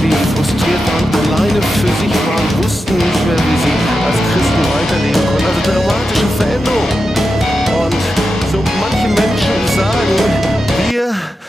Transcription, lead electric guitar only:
4.88 B4
5.14 C#5
5.38 D#5
5.63 C#5
6.89 D#5
7.15 E5
7.41 F#5
7.67 E5
8.66 G#5
8.79 A5
8.93 F#5
9.05 F5
9.18 E5
9.31 D#5
9.43 C#5
9.57 B4
9.68 C#5
9.80 E4
9.93 G#4
10.06 C#5
10.18 E5
10.58 D#5
10.69 C#5
10.80 D#5

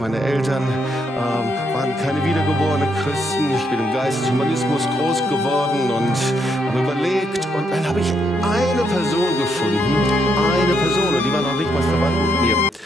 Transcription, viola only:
0.06 D#3
0.32 G3
0.58 C4
0.83 D#4
1.08 C4
1.33 G3
1.57 D#3
1.82 G3
2.07 C4
2.31 D#4
2.56 C4
2.81 G3
3.05 D#3
3.30 G3
3.54 C4
3.78 D#4
4.03 D3
4.27 G3
4.52 B3
4.77 D4
5.01 B3
5.26 G3
5.50 D3
5.73 G3
5.96 D#3
6.20 G3
6.43 C4
6.66 D#4
6.90 C4
7.14 G3
7.38 D#3
7.63 G3
7.87 C3
8.12 F3
8.36 G#3
8.59 C4
8.84 G#3
9.09 F3
9.32 C3
9.56 F3
9.79 G#3
10.02 C4
10.26 G#3
10.50 F3
10.72 C3
10.95 F3
11.19 G#3
11.41 C4
11.65 C3
11.88 E3
12.12 G3
12.34 C4
12.58 G3

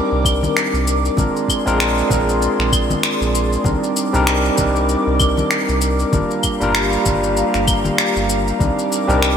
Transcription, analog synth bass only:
0.12 C2
0.74 C2
1.17 A#1
1.67 A#1
2.10 A#1
2.59 A#1
3.21 A#1
3.65 C2
4.14 C2
4.58 C2
5.07 C2
5.69 C2
6.13 G1
6.61 G1
7.06 G1
7.55 G1
8.16 G1
8.60 C2
9.09 C2

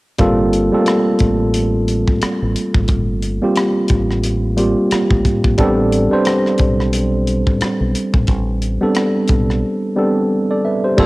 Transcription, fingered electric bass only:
0.20 G1
0.73 muted fingered electric bass stroke
1.21 A1
2.22 muted fingered electric bass stroke
2.42 A1
2.75 G#1
2.89 G1
3.43 muted fingered electric bass stroke
3.90 A1
4.92 muted fingered electric bass stroke
5.11 A1
5.45 A#1
5.59 A1
6.12 muted fingered electric bass stroke
6.60 B1
7.61 muted fingered electric bass stroke
7.81 B1
8.14 A#1
8.28 A1
8.82 muted fingered electric bass stroke
9.30 B1
10.98 G1

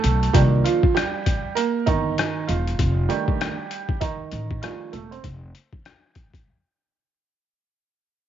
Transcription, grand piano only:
Already playing: A3 A4
0.33 D#3 F3 G3 A#3 D4 G4
0.64 F3 F4
0.95 G3 G4
1.55 A#3 A#4
1.86 D#3 D#4
2.47 F3 F4
3.09 D#3 G3 A3 D4 G4
4.01 D#3 D#4
4.62 D#3 F3 G3 A3 D4 F4
4.92 A3 A4
5.11 C4 C5

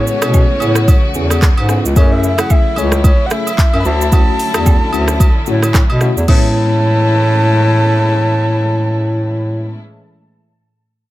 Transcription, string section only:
Already playing: C#3 E3 G#3 A3 F#4
1.96 F#3 E4
3.85 D3 C#4
6.28 A2 E3 G#3 C#4 E4

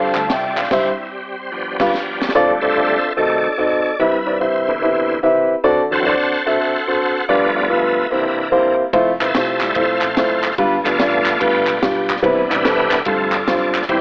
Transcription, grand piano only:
Already playing: G2 D4 G4 A4 C5 F5
0.16 F5 A5
0.30 E5 G5
0.57 D5 F5
0.71 G2 G4 C5 E5
1.79 G2 D4 F4 G4 B4 F5
2.35 C4 D4 F4 A4 D5
2.62 C4 D4 F4 A4 D5
2.76 C4 D4 F4 A4 D5
3.17 C4 D#4 F#4 A4 D#5
3.58 C4 D#4 F#4 A4 D#5
3.99 G2 C4 E4 G4 B4 E5
4.26 C4 E4 G4 B4 D5
4.40 C4 E4 G4 B4 E5
4.82 C4 E4 G4 B4 E5
5.23 C4 E4 G4 B4 E5
5.64 D3 C4 D4 F#4 A4 D5
5.91 C4 D4 F#4 A4 C5
6.06 C4 D4 F#4 A4 D5
6.46 C4 D4 F#4 A4 E5
6.87 C4 D4 F#4 A4 C5
7.29 G2 B3 D4 F4 G4 D5
7.56 B3 D4 F4 G4 D5
7.70 B3 D4 F4 G4 B4
8.11 C3 A#3 C4 E4 G4 C5
8.52 A#3 C4 E4 G4 C5
8.93 A3 C4 E4 F4 C5
9.20 A3 C4 E4 F4 B4
9.35 A3 C4 E4 F4 G4
9.75 A3 C4 E4 F4 C5
10.16 A3 C4 E4 F4 C5
10.58 G2 G3 B3 D4 F4 B4
10.85 G3 B3 D4 F4 B4
10.99 G3 B3 D4 F4 D5
11.40 G3 B3 D4 F4 B4
11.81 G3 B3 D4 F4 G4
12.22 C3 G3 B3 C4 E4 B4
12.50 G3 B3 C4 E4 D5
12.64 G3 B3 C4 E4 A4
13.05 G2 G3 C4 D4 F4 A4
13.47 G3 C4 D4 F4 C5
13.89 G2 C4 E4 G4

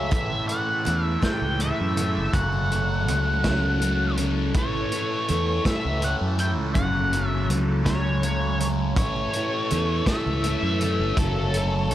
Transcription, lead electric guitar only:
Already playing: E5
0.48 F#5
1.05 E5
1.24 G5
1.61 E5
2.34 F#5
4.57 C#5
5.66 E5
6.04 F#5
6.40 G5
6.74 F#5
7.26 E5
7.86 C#5
8.98 C#5
10.07 E5
11.19 A4

